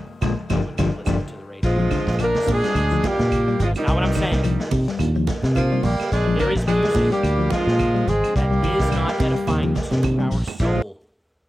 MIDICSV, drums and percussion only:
0, 0, Header, 1, 3, 480
1, 0, Start_track
1, 0, Tempo, 560748
1, 1393, Time_signature, 4, 2, 24, 8
1, 9265, End_track
2, 0, Start_track
2, 0, Title_t, "Shekere"
2, 185, Note_on_c, 9, 82, 87
2, 271, Note_off_c, 9, 82, 0
2, 424, Note_on_c, 9, 82, 90
2, 510, Note_off_c, 9, 82, 0
2, 668, Note_on_c, 9, 82, 99
2, 753, Note_off_c, 9, 82, 0
2, 910, Note_on_c, 9, 82, 85
2, 995, Note_off_c, 9, 82, 0
2, 1395, Note_on_c, 9, 82, 86
2, 1481, Note_off_c, 9, 82, 0
2, 1526, Note_on_c, 9, 82, 29
2, 1612, Note_off_c, 9, 82, 0
2, 1635, Note_on_c, 9, 82, 64
2, 1721, Note_off_c, 9, 82, 0
2, 1768, Note_on_c, 9, 82, 28
2, 1854, Note_off_c, 9, 82, 0
2, 1873, Note_on_c, 9, 82, 94
2, 1959, Note_off_c, 9, 82, 0
2, 2011, Note_on_c, 9, 82, 32
2, 2096, Note_off_c, 9, 82, 0
2, 2119, Note_on_c, 9, 82, 74
2, 2205, Note_off_c, 9, 82, 0
2, 2253, Note_on_c, 9, 82, 32
2, 2339, Note_off_c, 9, 82, 0
2, 2357, Note_on_c, 9, 82, 83
2, 2443, Note_off_c, 9, 82, 0
2, 2494, Note_on_c, 9, 82, 28
2, 2579, Note_off_c, 9, 82, 0
2, 2599, Note_on_c, 9, 82, 77
2, 2685, Note_off_c, 9, 82, 0
2, 2734, Note_on_c, 9, 82, 32
2, 2820, Note_off_c, 9, 82, 0
2, 2841, Note_on_c, 9, 82, 77
2, 2926, Note_off_c, 9, 82, 0
2, 2977, Note_on_c, 9, 82, 27
2, 3063, Note_off_c, 9, 82, 0
2, 3081, Note_on_c, 9, 82, 66
2, 3167, Note_off_c, 9, 82, 0
2, 3213, Note_on_c, 9, 82, 31
2, 3299, Note_off_c, 9, 82, 0
2, 3314, Note_on_c, 9, 82, 93
2, 3400, Note_off_c, 9, 82, 0
2, 3450, Note_on_c, 9, 82, 30
2, 3535, Note_off_c, 9, 82, 0
2, 3558, Note_on_c, 9, 82, 75
2, 3644, Note_off_c, 9, 82, 0
2, 3695, Note_on_c, 9, 82, 28
2, 3781, Note_off_c, 9, 82, 0
2, 3801, Note_on_c, 9, 82, 97
2, 3886, Note_off_c, 9, 82, 0
2, 3934, Note_on_c, 9, 82, 30
2, 4019, Note_off_c, 9, 82, 0
2, 4039, Note_on_c, 9, 82, 76
2, 4125, Note_off_c, 9, 82, 0
2, 4179, Note_on_c, 9, 82, 27
2, 4264, Note_off_c, 9, 82, 0
2, 4277, Note_on_c, 9, 82, 87
2, 4363, Note_off_c, 9, 82, 0
2, 4411, Note_on_c, 9, 82, 27
2, 4497, Note_off_c, 9, 82, 0
2, 4522, Note_on_c, 9, 82, 81
2, 4608, Note_off_c, 9, 82, 0
2, 4655, Note_on_c, 9, 82, 29
2, 4741, Note_off_c, 9, 82, 0
2, 4760, Note_on_c, 9, 82, 86
2, 4845, Note_off_c, 9, 82, 0
2, 4893, Note_on_c, 9, 82, 29
2, 4978, Note_off_c, 9, 82, 0
2, 4995, Note_on_c, 9, 82, 65
2, 5080, Note_off_c, 9, 82, 0
2, 5132, Note_on_c, 9, 82, 30
2, 5217, Note_off_c, 9, 82, 0
2, 5239, Note_on_c, 9, 82, 95
2, 5325, Note_off_c, 9, 82, 0
2, 5370, Note_on_c, 9, 82, 29
2, 5456, Note_off_c, 9, 82, 0
2, 5473, Note_on_c, 9, 82, 69
2, 5558, Note_off_c, 9, 82, 0
2, 5609, Note_on_c, 9, 82, 28
2, 5694, Note_off_c, 9, 82, 0
2, 5715, Note_on_c, 9, 82, 93
2, 5801, Note_off_c, 9, 82, 0
2, 5849, Note_on_c, 9, 82, 33
2, 5934, Note_off_c, 9, 82, 0
2, 5957, Note_on_c, 9, 82, 69
2, 6043, Note_off_c, 9, 82, 0
2, 6095, Note_on_c, 9, 82, 30
2, 6180, Note_off_c, 9, 82, 0
2, 6200, Note_on_c, 9, 82, 77
2, 6285, Note_off_c, 9, 82, 0
2, 6337, Note_on_c, 9, 82, 29
2, 6423, Note_off_c, 9, 82, 0
2, 6437, Note_on_c, 9, 82, 75
2, 6523, Note_off_c, 9, 82, 0
2, 6577, Note_on_c, 9, 82, 33
2, 6662, Note_off_c, 9, 82, 0
2, 6680, Note_on_c, 9, 82, 87
2, 6765, Note_off_c, 9, 82, 0
2, 6813, Note_on_c, 9, 82, 28
2, 6899, Note_off_c, 9, 82, 0
2, 6916, Note_on_c, 9, 82, 59
2, 7002, Note_off_c, 9, 82, 0
2, 7056, Note_on_c, 9, 82, 31
2, 7142, Note_off_c, 9, 82, 0
2, 7160, Note_on_c, 9, 82, 97
2, 7245, Note_off_c, 9, 82, 0
2, 7294, Note_on_c, 9, 82, 29
2, 7380, Note_off_c, 9, 82, 0
2, 7389, Note_on_c, 9, 82, 73
2, 7475, Note_off_c, 9, 82, 0
2, 7527, Note_on_c, 9, 82, 26
2, 7613, Note_off_c, 9, 82, 0
2, 7636, Note_on_c, 9, 82, 93
2, 7722, Note_off_c, 9, 82, 0
2, 7768, Note_on_c, 9, 82, 28
2, 7854, Note_off_c, 9, 82, 0
2, 7873, Note_on_c, 9, 82, 73
2, 7958, Note_off_c, 9, 82, 0
2, 8009, Note_on_c, 9, 82, 27
2, 8095, Note_off_c, 9, 82, 0
2, 8109, Note_on_c, 9, 82, 83
2, 8195, Note_off_c, 9, 82, 0
2, 8245, Note_on_c, 9, 82, 28
2, 8331, Note_off_c, 9, 82, 0
2, 8352, Note_on_c, 9, 82, 70
2, 8438, Note_off_c, 9, 82, 0
2, 8487, Note_on_c, 9, 82, 31
2, 8573, Note_off_c, 9, 82, 0
2, 8587, Note_on_c, 9, 82, 82
2, 8672, Note_off_c, 9, 82, 0
2, 8724, Note_on_c, 9, 82, 31
2, 8810, Note_off_c, 9, 82, 0
2, 8826, Note_on_c, 9, 82, 62
2, 8911, Note_off_c, 9, 82, 0
2, 8963, Note_on_c, 9, 82, 30
2, 9049, Note_off_c, 9, 82, 0
2, 9065, Note_on_c, 9, 82, 87
2, 9151, Note_off_c, 9, 82, 0
2, 9205, Note_on_c, 9, 82, 27
2, 9265, Note_off_c, 9, 82, 0
2, 9265, End_track
3, 0, Start_track
3, 0, Title_t, "Drums"
3, 188, Note_on_c, 9, 75, 89
3, 189, Note_on_c, 9, 38, 69
3, 190, Note_on_c, 9, 36, 79
3, 190, Note_on_c, 9, 63, 90
3, 273, Note_off_c, 9, 75, 0
3, 275, Note_off_c, 9, 38, 0
3, 275, Note_off_c, 9, 63, 0
3, 276, Note_off_c, 9, 36, 0
3, 427, Note_on_c, 9, 63, 100
3, 427, Note_on_c, 9, 75, 80
3, 433, Note_on_c, 9, 36, 79
3, 434, Note_on_c, 9, 38, 76
3, 513, Note_off_c, 9, 63, 0
3, 513, Note_off_c, 9, 75, 0
3, 518, Note_off_c, 9, 36, 0
3, 519, Note_off_c, 9, 38, 0
3, 668, Note_on_c, 9, 75, 86
3, 672, Note_on_c, 9, 38, 73
3, 674, Note_on_c, 9, 36, 68
3, 677, Note_on_c, 9, 63, 94
3, 754, Note_off_c, 9, 75, 0
3, 758, Note_off_c, 9, 38, 0
3, 759, Note_off_c, 9, 36, 0
3, 762, Note_off_c, 9, 63, 0
3, 909, Note_on_c, 9, 75, 89
3, 914, Note_on_c, 9, 36, 77
3, 915, Note_on_c, 9, 38, 82
3, 918, Note_on_c, 9, 63, 88
3, 994, Note_off_c, 9, 75, 0
3, 1000, Note_off_c, 9, 36, 0
3, 1001, Note_off_c, 9, 38, 0
3, 1003, Note_off_c, 9, 63, 0
3, 1393, Note_on_c, 9, 42, 65
3, 1394, Note_on_c, 9, 38, 30
3, 1396, Note_on_c, 9, 36, 85
3, 1478, Note_off_c, 9, 42, 0
3, 1479, Note_off_c, 9, 38, 0
3, 1482, Note_off_c, 9, 36, 0
3, 1633, Note_on_c, 9, 75, 69
3, 1634, Note_on_c, 9, 42, 48
3, 1635, Note_on_c, 9, 38, 26
3, 1637, Note_on_c, 9, 36, 59
3, 1637, Note_on_c, 9, 63, 84
3, 1719, Note_off_c, 9, 75, 0
3, 1720, Note_off_c, 9, 42, 0
3, 1721, Note_off_c, 9, 38, 0
3, 1722, Note_off_c, 9, 36, 0
3, 1723, Note_off_c, 9, 63, 0
3, 1772, Note_on_c, 9, 36, 68
3, 1775, Note_on_c, 9, 38, 71
3, 1858, Note_off_c, 9, 36, 0
3, 1860, Note_off_c, 9, 38, 0
3, 1873, Note_on_c, 9, 75, 70
3, 1879, Note_on_c, 9, 42, 67
3, 1959, Note_off_c, 9, 75, 0
3, 1964, Note_off_c, 9, 42, 0
3, 2012, Note_on_c, 9, 63, 70
3, 2015, Note_on_c, 9, 38, 65
3, 2097, Note_off_c, 9, 63, 0
3, 2100, Note_off_c, 9, 38, 0
3, 2117, Note_on_c, 9, 46, 65
3, 2119, Note_on_c, 9, 36, 69
3, 2125, Note_on_c, 9, 63, 90
3, 2125, Note_on_c, 9, 64, 85
3, 2203, Note_off_c, 9, 46, 0
3, 2205, Note_off_c, 9, 36, 0
3, 2211, Note_off_c, 9, 63, 0
3, 2211, Note_off_c, 9, 64, 0
3, 2258, Note_on_c, 9, 38, 30
3, 2258, Note_on_c, 9, 42, 53
3, 2343, Note_off_c, 9, 42, 0
3, 2344, Note_off_c, 9, 38, 0
3, 2355, Note_on_c, 9, 75, 58
3, 2360, Note_on_c, 9, 42, 69
3, 2440, Note_off_c, 9, 75, 0
3, 2446, Note_off_c, 9, 42, 0
3, 2498, Note_on_c, 9, 63, 71
3, 2584, Note_off_c, 9, 63, 0
3, 2600, Note_on_c, 9, 36, 68
3, 2601, Note_on_c, 9, 42, 52
3, 2601, Note_on_c, 9, 63, 96
3, 2602, Note_on_c, 9, 38, 73
3, 2685, Note_off_c, 9, 36, 0
3, 2686, Note_off_c, 9, 63, 0
3, 2687, Note_off_c, 9, 42, 0
3, 2688, Note_off_c, 9, 38, 0
3, 2735, Note_on_c, 9, 63, 70
3, 2736, Note_on_c, 9, 38, 66
3, 2820, Note_off_c, 9, 63, 0
3, 2822, Note_off_c, 9, 38, 0
3, 2838, Note_on_c, 9, 42, 77
3, 2840, Note_on_c, 9, 36, 81
3, 2842, Note_on_c, 9, 63, 78
3, 2842, Note_on_c, 9, 75, 74
3, 2924, Note_off_c, 9, 42, 0
3, 2926, Note_off_c, 9, 36, 0
3, 2927, Note_off_c, 9, 75, 0
3, 2928, Note_off_c, 9, 63, 0
3, 3082, Note_on_c, 9, 42, 56
3, 3082, Note_on_c, 9, 63, 65
3, 3082, Note_on_c, 9, 64, 76
3, 3167, Note_off_c, 9, 42, 0
3, 3167, Note_off_c, 9, 63, 0
3, 3167, Note_off_c, 9, 64, 0
3, 3216, Note_on_c, 9, 42, 53
3, 3217, Note_on_c, 9, 75, 64
3, 3302, Note_off_c, 9, 42, 0
3, 3303, Note_off_c, 9, 75, 0
3, 3321, Note_on_c, 9, 36, 89
3, 3322, Note_on_c, 9, 42, 71
3, 3406, Note_off_c, 9, 36, 0
3, 3408, Note_off_c, 9, 42, 0
3, 3459, Note_on_c, 9, 38, 26
3, 3545, Note_off_c, 9, 38, 0
3, 3555, Note_on_c, 9, 75, 65
3, 3557, Note_on_c, 9, 63, 87
3, 3561, Note_on_c, 9, 36, 60
3, 3563, Note_on_c, 9, 38, 25
3, 3563, Note_on_c, 9, 42, 47
3, 3641, Note_off_c, 9, 75, 0
3, 3642, Note_off_c, 9, 63, 0
3, 3647, Note_off_c, 9, 36, 0
3, 3648, Note_off_c, 9, 42, 0
3, 3649, Note_off_c, 9, 38, 0
3, 3695, Note_on_c, 9, 36, 70
3, 3701, Note_on_c, 9, 42, 56
3, 3702, Note_on_c, 9, 38, 74
3, 3781, Note_off_c, 9, 36, 0
3, 3786, Note_off_c, 9, 42, 0
3, 3787, Note_off_c, 9, 38, 0
3, 3797, Note_on_c, 9, 75, 62
3, 3803, Note_on_c, 9, 42, 72
3, 3882, Note_off_c, 9, 75, 0
3, 3888, Note_off_c, 9, 42, 0
3, 3935, Note_on_c, 9, 38, 63
3, 4021, Note_off_c, 9, 38, 0
3, 4034, Note_on_c, 9, 63, 88
3, 4034, Note_on_c, 9, 64, 85
3, 4040, Note_on_c, 9, 36, 80
3, 4040, Note_on_c, 9, 46, 63
3, 4119, Note_off_c, 9, 63, 0
3, 4119, Note_off_c, 9, 64, 0
3, 4125, Note_off_c, 9, 46, 0
3, 4126, Note_off_c, 9, 36, 0
3, 4177, Note_on_c, 9, 42, 52
3, 4178, Note_on_c, 9, 38, 32
3, 4262, Note_off_c, 9, 42, 0
3, 4263, Note_off_c, 9, 38, 0
3, 4269, Note_on_c, 9, 64, 74
3, 4273, Note_on_c, 9, 75, 61
3, 4280, Note_on_c, 9, 42, 72
3, 4354, Note_off_c, 9, 64, 0
3, 4359, Note_off_c, 9, 75, 0
3, 4365, Note_off_c, 9, 42, 0
3, 4512, Note_on_c, 9, 63, 100
3, 4512, Note_on_c, 9, 64, 71
3, 4520, Note_on_c, 9, 36, 61
3, 4522, Note_on_c, 9, 42, 56
3, 4523, Note_on_c, 9, 38, 68
3, 4598, Note_off_c, 9, 63, 0
3, 4598, Note_off_c, 9, 64, 0
3, 4605, Note_off_c, 9, 36, 0
3, 4607, Note_off_c, 9, 42, 0
3, 4608, Note_off_c, 9, 38, 0
3, 4644, Note_on_c, 9, 63, 63
3, 4654, Note_on_c, 9, 42, 53
3, 4655, Note_on_c, 9, 38, 68
3, 4730, Note_off_c, 9, 63, 0
3, 4740, Note_off_c, 9, 38, 0
3, 4740, Note_off_c, 9, 42, 0
3, 4752, Note_on_c, 9, 63, 71
3, 4759, Note_on_c, 9, 75, 67
3, 4760, Note_on_c, 9, 36, 72
3, 4765, Note_on_c, 9, 42, 70
3, 4838, Note_off_c, 9, 63, 0
3, 4845, Note_off_c, 9, 75, 0
3, 4846, Note_off_c, 9, 36, 0
3, 4850, Note_off_c, 9, 42, 0
3, 4993, Note_on_c, 9, 63, 75
3, 4993, Note_on_c, 9, 64, 84
3, 5003, Note_on_c, 9, 46, 64
3, 5079, Note_off_c, 9, 63, 0
3, 5079, Note_off_c, 9, 64, 0
3, 5088, Note_off_c, 9, 46, 0
3, 5134, Note_on_c, 9, 75, 57
3, 5141, Note_on_c, 9, 42, 52
3, 5142, Note_on_c, 9, 38, 29
3, 5220, Note_off_c, 9, 75, 0
3, 5227, Note_off_c, 9, 42, 0
3, 5228, Note_off_c, 9, 38, 0
3, 5239, Note_on_c, 9, 36, 83
3, 5241, Note_on_c, 9, 42, 65
3, 5242, Note_on_c, 9, 38, 29
3, 5325, Note_off_c, 9, 36, 0
3, 5326, Note_off_c, 9, 42, 0
3, 5327, Note_off_c, 9, 38, 0
3, 5473, Note_on_c, 9, 63, 77
3, 5479, Note_on_c, 9, 36, 62
3, 5479, Note_on_c, 9, 75, 69
3, 5481, Note_on_c, 9, 42, 50
3, 5558, Note_off_c, 9, 63, 0
3, 5564, Note_off_c, 9, 36, 0
3, 5565, Note_off_c, 9, 75, 0
3, 5567, Note_off_c, 9, 42, 0
3, 5612, Note_on_c, 9, 36, 71
3, 5616, Note_on_c, 9, 38, 69
3, 5698, Note_off_c, 9, 36, 0
3, 5702, Note_off_c, 9, 38, 0
3, 5716, Note_on_c, 9, 75, 68
3, 5718, Note_on_c, 9, 42, 66
3, 5802, Note_off_c, 9, 75, 0
3, 5804, Note_off_c, 9, 42, 0
3, 5843, Note_on_c, 9, 63, 67
3, 5855, Note_on_c, 9, 38, 64
3, 5928, Note_off_c, 9, 63, 0
3, 5940, Note_off_c, 9, 38, 0
3, 5947, Note_on_c, 9, 63, 89
3, 5947, Note_on_c, 9, 64, 80
3, 5957, Note_on_c, 9, 36, 75
3, 5958, Note_on_c, 9, 46, 69
3, 6032, Note_off_c, 9, 63, 0
3, 6032, Note_off_c, 9, 64, 0
3, 6043, Note_off_c, 9, 36, 0
3, 6044, Note_off_c, 9, 46, 0
3, 6093, Note_on_c, 9, 42, 51
3, 6179, Note_off_c, 9, 42, 0
3, 6193, Note_on_c, 9, 75, 62
3, 6200, Note_on_c, 9, 42, 73
3, 6278, Note_off_c, 9, 75, 0
3, 6285, Note_off_c, 9, 42, 0
3, 6425, Note_on_c, 9, 63, 97
3, 6438, Note_on_c, 9, 36, 69
3, 6442, Note_on_c, 9, 42, 54
3, 6443, Note_on_c, 9, 38, 73
3, 6510, Note_off_c, 9, 63, 0
3, 6523, Note_off_c, 9, 36, 0
3, 6527, Note_off_c, 9, 42, 0
3, 6528, Note_off_c, 9, 38, 0
3, 6574, Note_on_c, 9, 38, 82
3, 6660, Note_off_c, 9, 38, 0
3, 6669, Note_on_c, 9, 63, 77
3, 6673, Note_on_c, 9, 75, 74
3, 6677, Note_on_c, 9, 36, 79
3, 6680, Note_on_c, 9, 42, 64
3, 6755, Note_off_c, 9, 63, 0
3, 6758, Note_off_c, 9, 75, 0
3, 6762, Note_off_c, 9, 36, 0
3, 6765, Note_off_c, 9, 42, 0
3, 6914, Note_on_c, 9, 63, 70
3, 6914, Note_on_c, 9, 64, 78
3, 6920, Note_on_c, 9, 42, 56
3, 7000, Note_off_c, 9, 63, 0
3, 7000, Note_off_c, 9, 64, 0
3, 7005, Note_off_c, 9, 42, 0
3, 7053, Note_on_c, 9, 75, 65
3, 7056, Note_on_c, 9, 42, 48
3, 7138, Note_off_c, 9, 75, 0
3, 7141, Note_off_c, 9, 42, 0
3, 7155, Note_on_c, 9, 36, 83
3, 7157, Note_on_c, 9, 42, 69
3, 7241, Note_off_c, 9, 36, 0
3, 7243, Note_off_c, 9, 42, 0
3, 7394, Note_on_c, 9, 63, 80
3, 7396, Note_on_c, 9, 36, 64
3, 7397, Note_on_c, 9, 42, 47
3, 7402, Note_on_c, 9, 75, 65
3, 7480, Note_off_c, 9, 63, 0
3, 7482, Note_off_c, 9, 36, 0
3, 7482, Note_off_c, 9, 42, 0
3, 7487, Note_off_c, 9, 75, 0
3, 7529, Note_on_c, 9, 36, 62
3, 7530, Note_on_c, 9, 42, 57
3, 7531, Note_on_c, 9, 38, 69
3, 7615, Note_off_c, 9, 36, 0
3, 7616, Note_off_c, 9, 42, 0
3, 7617, Note_off_c, 9, 38, 0
3, 7635, Note_on_c, 9, 75, 70
3, 7638, Note_on_c, 9, 42, 72
3, 7721, Note_off_c, 9, 75, 0
3, 7723, Note_off_c, 9, 42, 0
3, 7771, Note_on_c, 9, 38, 55
3, 7857, Note_off_c, 9, 38, 0
3, 7875, Note_on_c, 9, 36, 78
3, 7876, Note_on_c, 9, 63, 88
3, 7876, Note_on_c, 9, 64, 73
3, 7878, Note_on_c, 9, 46, 64
3, 7879, Note_on_c, 9, 38, 32
3, 7961, Note_off_c, 9, 36, 0
3, 7962, Note_off_c, 9, 63, 0
3, 7962, Note_off_c, 9, 64, 0
3, 7964, Note_off_c, 9, 38, 0
3, 7964, Note_off_c, 9, 46, 0
3, 8013, Note_on_c, 9, 42, 60
3, 8099, Note_off_c, 9, 42, 0
3, 8109, Note_on_c, 9, 63, 94
3, 8115, Note_on_c, 9, 75, 68
3, 8118, Note_on_c, 9, 42, 73
3, 8194, Note_off_c, 9, 63, 0
3, 8200, Note_off_c, 9, 75, 0
3, 8204, Note_off_c, 9, 42, 0
3, 8244, Note_on_c, 9, 63, 76
3, 8330, Note_off_c, 9, 63, 0
3, 8351, Note_on_c, 9, 63, 91
3, 8354, Note_on_c, 9, 42, 55
3, 8355, Note_on_c, 9, 36, 62
3, 8355, Note_on_c, 9, 38, 71
3, 8436, Note_off_c, 9, 63, 0
3, 8440, Note_off_c, 9, 36, 0
3, 8440, Note_off_c, 9, 42, 0
3, 8441, Note_off_c, 9, 38, 0
3, 8482, Note_on_c, 9, 64, 81
3, 8489, Note_on_c, 9, 42, 53
3, 8490, Note_on_c, 9, 38, 75
3, 8568, Note_off_c, 9, 64, 0
3, 8575, Note_off_c, 9, 42, 0
3, 8576, Note_off_c, 9, 38, 0
3, 8587, Note_on_c, 9, 64, 81
3, 8593, Note_on_c, 9, 42, 73
3, 8594, Note_on_c, 9, 36, 72
3, 8599, Note_on_c, 9, 75, 69
3, 8673, Note_off_c, 9, 64, 0
3, 8678, Note_off_c, 9, 42, 0
3, 8679, Note_off_c, 9, 36, 0
3, 8684, Note_off_c, 9, 75, 0
3, 8829, Note_on_c, 9, 46, 64
3, 8914, Note_off_c, 9, 46, 0
3, 8964, Note_on_c, 9, 42, 50
3, 8965, Note_on_c, 9, 64, 71
3, 8973, Note_on_c, 9, 75, 63
3, 9050, Note_off_c, 9, 42, 0
3, 9051, Note_off_c, 9, 64, 0
3, 9058, Note_off_c, 9, 75, 0
3, 9070, Note_on_c, 9, 42, 68
3, 9071, Note_on_c, 9, 38, 28
3, 9073, Note_on_c, 9, 36, 84
3, 9156, Note_off_c, 9, 38, 0
3, 9156, Note_off_c, 9, 42, 0
3, 9158, Note_off_c, 9, 36, 0
3, 9265, End_track
0, 0, End_of_file